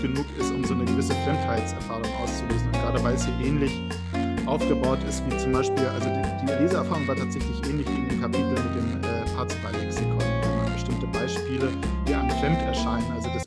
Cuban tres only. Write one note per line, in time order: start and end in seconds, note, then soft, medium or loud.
0.00 0.39 A#4 medium
0.40 0.85 F#4 medium
0.87 1.09 F4 medium
1.10 1.55 C4 medium
1.57 2.02 D#4 medium
2.04 2.26 C4 medium
2.27 2.72 D#4 medium
2.74 3.19 C#4 medium
3.21 3.66 F4 medium
3.67 4.12 A#4 medium
4.14 4.59 F4 medium
4.61 4.83 C5 medium
4.84 5.29 E4 medium
5.31 5.76 G4 medium
5.77 6.00 E4 medium
6.00 6.46 G4 medium
6.47 6.92 C#4 medium
6.94 7.39 F#4 medium
7.41 7.86 A#4 medium
7.87 8.32 F#4 medium
8.33 8.56 C5 medium
8.57 9.02 D#4 medium
9.03 9.49 G#4 medium
9.50 9.73 D#4 medium
9.73 10.19 G#4 medium
10.20 10.65 C#4 medium
10.67 11.12 F4 medium
11.14 11.59 G#4 medium
11.60 12.05 F4 medium
12.07 12.29 G4 medium
12.31 12.76 C4 medium
12.77 13.22 E4 medium
13.24 13.43 C4 medium